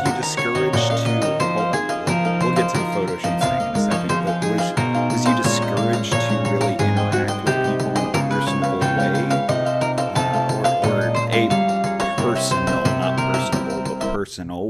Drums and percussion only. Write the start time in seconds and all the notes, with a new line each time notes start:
0.05 pandeiro
0.23 pandeiro
0.39 pandeiro
0.55 pandeiro
0.73 pandeiro
0.91 pandeiro
1.06 pandeiro
1.22 pandeiro
1.40 pandeiro
1.58 pandeiro
1.73 pandeiro
1.89 pandeiro
2.07 pandeiro
2.25 pandeiro
2.41 pandeiro
2.56 pandeiro
2.74 pandeiro
2.92 pandeiro
3.08 pandeiro
3.24 pandeiro
3.42 pandeiro
3.60 pandeiro
3.75 pandeiro
3.91 pandeiro
4.09 pandeiro
4.27 pandeiro
4.42 pandeiro
4.58 pandeiro
4.77 pandeiro
4.94 pandeiro
5.10 pandeiro
5.26 pandeiro
5.44 pandeiro
5.62 pandeiro
5.77 pandeiro
5.93 pandeiro
6.12 pandeiro
6.29 pandeiro
6.45 pandeiro
6.61 pandeiro
6.79 pandeiro
6.96 pandeiro
7.12 pandeiro
7.28 pandeiro
7.47 pandeiro
7.64 pandeiro
7.80 pandeiro
7.96 pandeiro
8.14 pandeiro
8.32 pandeiro
8.48 pandeiro
8.64 pandeiro
8.82 pandeiro
9.00 pandeiro
9.15 pandeiro
9.31 pandeiro
9.49 pandeiro
9.66 pandeiro
9.82 pandeiro
9.98 pandeiro
10.16 pandeiro
10.33 pandeiro
10.49 pandeiro
10.65 pandeiro
10.84 pandeiro
11.01 pandeiro
11.16 pandeiro
11.32 pandeiro
11.51 pandeiro
11.69 pandeiro
11.84 pandeiro
12.00 pandeiro
12.18 pandeiro
12.35 pandeiro
12.51 pandeiro
12.67 pandeiro
12.85 pandeiro
13.02 pandeiro
13.18 pandeiro
13.34 pandeiro
13.52 pandeiro
13.70 pandeiro
13.85 pandeiro
14.01 pandeiro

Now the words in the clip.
you discouraged to hold on? Well, we'll get to the photo shoots thing in a second, but was was you discouraged to really interact with people in a personable way, uh, or or a personal, not personable, but personal